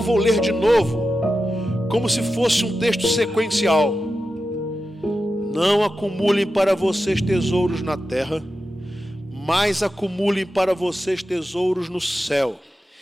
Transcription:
Already playing: D#2 F#3 A#4
0.38 A#3 D#4 C#5
0.81 A#2
1.22 F#3 D#5
1.67 A#2
2.12 A#3 D#4
2.57 F#3
3.04 G#2 A#4
3.52 G#3
4.02 A#3 D#4
4.52 D#3
5.03 G#3 G#4
5.60 D#3
6.19 A#3 D#4
6.81 G#3
7.06 D#2
7.14 A#2
7.21 F#3
7.29 A#3
7.36 D#4
7.42 F#4

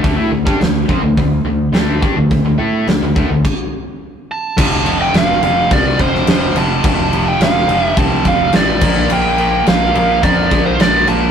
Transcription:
0.02 D2 D3 A3, kick, open hi-hat
0.16 A2 A3 E4
0.31 D2 D3 A3
0.45 G2 G3 D4, kick
0.60 D2 D3 A3, snare, open hi-hat
0.88 F2 F3 C4, kick
1.02 D2 D3 A3
1.17 D2 D3 A3, kick, open hi-hat
1.44 D2 D3 A3
1.72 D2 D3 A3 D4, snare, open hi-hat
2.02 G2 G3 D4, kick
2.16 D2 D3 A3
2.31 D2 D3 A3, kick, open hi-hat
2.45 D2 D3 A3
2.58 A2 A3 E4 A4
2.87 D2 D3 A3, snare, open hi-hat
3.01 D2 D3 A3
3.15 D2 D3 A3, kick
3.29 D2 D3 A3
3.45 kick, crash
4.31 A5
4.57 F1 F2 C3 F3, kick, crash
4.85 F2 C3 F3, crash
5.02 G5
5.14 F1 F2 C3 F3 F5, snare, crash
5.43 F1 F2 C3 F3, crash
5.71 C2 F2 C3 F3 D5, kick, crash
5.99 F1 F2 C3 F3 C5, kick, crash
6.15 snare
6.27 F1 F2 C3 F3, snare, crash
6.54 F1 F2 C3 F3 A5, crash
6.84 F1 F2 C3 F3, kick, crash
7.13 F2 C3 F3, crash
7.28 G5
7.40 F1 F2 C3 F3 F5, snare, crash
7.67 F1 F2, crash
7.71 C3 F3
7.83 E5
7.97 C2 F2 C3 F3 A5, kick, crash
8.25 F1 F2 C3 F3 F5, kick, crash
8.53 A1 F2 C3 F3 D5, snare, crash
8.81 A#1 A#2 F3 A#3, kick, crash
9.10 A#1 A#2 F3 A#3 G5, crash
9.38 A#2 F3 A#3, crash
9.66 A#1 A#2 F3 A#3 F5, snare, crash
9.94 A#1 A#2 F3 A#3 F5, crash
10.22 F2 A#2 F3 A#3 D5, kick, crash
10.51 A#1 A#2 F3 A#3, kick, crash
10.66 C5
10.79 A#1 A#2 F3 A#3 D5, snare, crash
11.07 A#1 A#2 F3 A#3 A5, crash

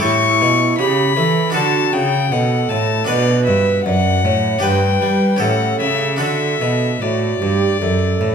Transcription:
0.00 A2 E4 G4 A4 C#6
0.41 B2
0.79 C#3 G4 B5
1.17 E3 A4
1.50 D4 F#4 A4
1.55 D3 F#4 A5
1.93 C#3 G5
2.32 B2 A4 F#5
2.69 A2 A5
3.04 D4 F#4 B4 D5
3.09 B2 B4
3.46 G2 E5
3.84 F#2 D5 F#5
4.24 A2 C#5
4.59 D4 G4 B4 G5
4.63 G2
5.02 G3
5.36 C#4 G4 A4 F#5
5.41 A2 A4
5.80 C#3 E5
6.16 D4 F#4 A4
6.21 D3 E5
6.61 B2
7.01 A2 F#4 D5
7.40 G2 G4
7.81 F#2 A4
8.21 A2

